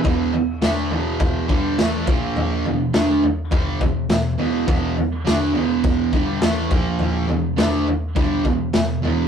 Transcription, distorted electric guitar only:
0.04 E2 B2 E3
0.33 muted distorted electric guitar stroke
0.62 D3 A3 D4
0.91 E2 B2 E3
1.48 G2 D3 G3
1.79 A2 E3 A3
2.07 A#2 F3 A#3
2.66 E2 B2
2.94 D3 A3 D4
3.51 G2 D3 G3
3.81 E2 B2
4.09 E2 B2
4.38 E2 B2 E3
4.67 E2 B2 E3
4.97 muted distorted electric guitar stroke
5.25 D3 A3 D4
5.53 E2 B2 E3
6.13 G2 D3 G3
6.41 A2 E3 A3
6.71 A#2 F3 A#3
7.28 E2 B2
7.57 D3 A3 D4
8.15 G2 D3 G3
8.45 E2 B2
8.74 E2 B2
9.02 E2 B2 E3

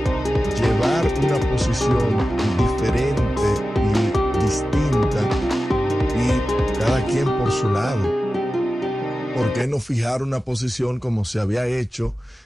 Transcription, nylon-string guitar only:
0.05 C5
0.25 G#4
0.64 G4
0.83 F4
1.03 G4
1.23 G4
1.60 C5
1.81 G#4
2.11 G4
2.30 F4
2.59 G4
3.17 C5
3.37 G#4
3.76 G4
3.95 F4
4.15 G4
4.34 G4
4.73 C5
4.93 G#4
5.22 G4
5.42 F4
5.70 G4
6.29 C5
6.48 G#4
6.87 G4
7.07 F4
7.26 G4
7.46 G4
7.84 C5
8.04 G#4
8.34 G4
8.54 F4
8.82 G4
9.41 C5

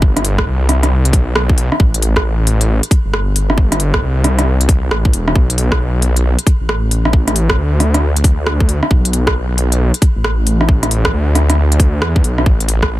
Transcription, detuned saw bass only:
Already playing: G1
0.47 C2
1.13 B1
1.80 A1
3.05 G1
4.02 C2
4.91 A1
5.13 E1
5.36 B1
6.61 A1
7.58 D2
8.24 D2
8.91 B1
10.16 A1
11.13 D2
11.80 D2
12.02 E2
12.24 B1
12.46 A1

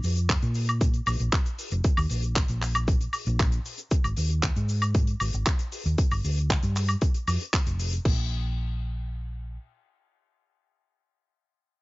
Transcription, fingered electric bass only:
0.04 F2
0.43 A#2
1.07 A#1
1.20 A#1
1.72 F1
1.98 D#2
2.11 A#1
2.49 A#1
3.27 A#1
3.91 muted fingered electric bass stroke
4.04 G#1
4.18 D#2
4.57 G#2
5.21 G#1
5.34 G#1
5.86 D#2
6.12 G1
6.24 D2
6.63 G2
7.28 F2
7.67 F1
8.05 A#1

